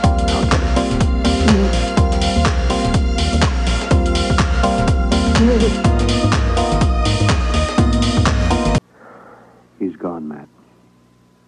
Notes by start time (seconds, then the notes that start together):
Already playing: F5 F6
0.03 D#2 G3 A#3 C4 F4, kick, closed hi-hat
0.18 closed hi-hat
0.28 closed hi-hat, open hi-hat
0.43 D#2, kick
0.52 kick, snare, clap, closed hi-hat
0.67 C2, snare
0.76 G3 A#3 C4 F4, closed hi-hat, open hi-hat
0.91 D#1, snare, closed hi-hat
1.00 kick, closed hi-hat
1.24 D#2 G3 A#3 C4 F4, closed hi-hat, open hi-hat
1.39 D#2, snare
1.49 C2, kick, snare, clap, closed hi-hat
1.64 snare
1.73 A#1, closed hi-hat, open hi-hat
1.88 closed hi-hat
1.97 D#2 G3 A#3 C4 F4, kick, closed hi-hat
2.12 snare, closed hi-hat
2.22 closed hi-hat, open hi-hat
2.36 D#2
2.46 kick, snare, clap, closed hi-hat
2.60 C2
2.69 G3 A#3 C4 F4, closed hi-hat, open hi-hat
2.85 D#1, snare, closed hi-hat
2.94 kick, closed hi-hat
3.18 D#2, closed hi-hat, open hi-hat
3.33 D#2, closed hi-hat
3.42 C2, kick, snare, clap, closed hi-hat
3.67 A#1, snare, closed hi-hat, open hi-hat
3.81 snare, closed hi-hat
3.90 D#2 G3 A#3 C4 F4, kick, closed hi-hat
4.06 closed hi-hat
4.15 closed hi-hat, open hi-hat
4.30 D#2, kick
4.39 kick, snare, clap, closed hi-hat
4.54 C2, snare
4.63 G3 A#3 C4 F4, closed hi-hat, open hi-hat
4.78 D#1, snare, closed hi-hat
4.88 kick, closed hi-hat
5.11 D#2 G3 A#3 C4 F4, closed hi-hat, open hi-hat
5.27 D#2, snare
5.36 C2, kick, snare, clap, closed hi-hat
5.51 snare
5.60 A#1, closed hi-hat, open hi-hat
5.75 closed hi-hat
5.84 G#2 A#3 B3 D#4 F4 D#5 D#6, kick, closed hi-hat
5.99 snare, closed hi-hat
6.09 closed hi-hat, open hi-hat
6.23 G#2
6.33 kick, snare, clap, closed hi-hat
6.48 F2
6.56 A#3 B3 D#4 F4, closed hi-hat, open hi-hat
6.72 G#1, snare, closed hi-hat
6.81 kick, closed hi-hat
7.05 G#2, closed hi-hat, open hi-hat
7.20 G#2, closed hi-hat
7.29 F2, kick, snare, clap, closed hi-hat
7.54 D#2, snare, closed hi-hat, open hi-hat
7.68 snare, closed hi-hat
7.78 G#2 A#3 B3 D#4 F4, kick, closed hi-hat
7.93 closed hi-hat
8.02 closed hi-hat, open hi-hat
8.17 G#2, kick
8.26 kick, snare, clap, closed hi-hat
8.41 F2, snare
8.50 A#3 B3 D#4 F4, closed hi-hat, open hi-hat
8.65 G#1, snare, closed hi-hat
8.75 kick, closed hi-hat